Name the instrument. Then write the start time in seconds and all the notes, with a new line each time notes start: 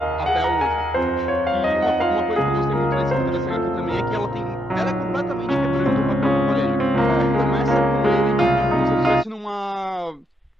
grand piano
Already playing: D#2 A#4 D#5 F5
0.26 G#4 F#5
0.44 A#5
0.61 A#4 G#5
0.94 F2 C5
1.28 F4 C#5
1.47 F5
1.64 D#4 D#5
1.82 F#5
2.00 F4 F5
2.36 C#2 G#4
2.73 A#3 F4 A#4
2.92 C#5
3.11 F2 C5
3.50 A3 F4 A4
3.89 A#1 A#4
4.32 F4
4.70 F#3 D#4
5.09 F3 F4
5.49 C#2 C#4
5.86 G#2 C4
6.23 C#4 F4 G#4 C#5
6.62 F4
6.80 C4
6.95 C#2 A#3
7.34 C#3 G#3
7.68 A#3 F4 A#4 C#5
8.04 G#3 F4
8.39 C2 F4
8.71 C3 D#4
9.05 F4 G#4 D#5